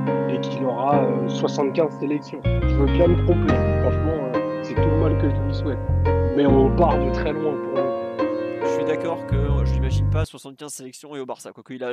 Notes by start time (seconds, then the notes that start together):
Already playing: C#3 G#3 C4 C5
0.07 C#4 A#4
0.92 C#3 G#3 C4 C#4 A#4
2.45 A#1 F4 C#5
2.62 C2 D#4 C5
2.87 C#4 A#4
3.04 G1 C4 G#4
3.31 G#3 F4
3.48 F1 D#3 G3 A#3 G4 D#5
4.34 D#4 C5
4.76 G1 C#4 A#4
5.89 F1
6.05 C#4 A#4
6.47 A#1 A#2 G#3 A#3
6.91 F4 C5
7.76 F4 C#5
8.19 D#4 C5
8.61 C#4 A#4
9.31 A#1
9.48 C2
9.91 G1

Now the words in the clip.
et, qu'il aura 75 euh, sélections. Je veux bien me tromper. Hein. Franchement, euh, c'est tout le mal que je lui souhaite. Mais on part de très loin pour le coup je suis d'accord que je l'imagine pas 75 sélections et au Barça, quoique il a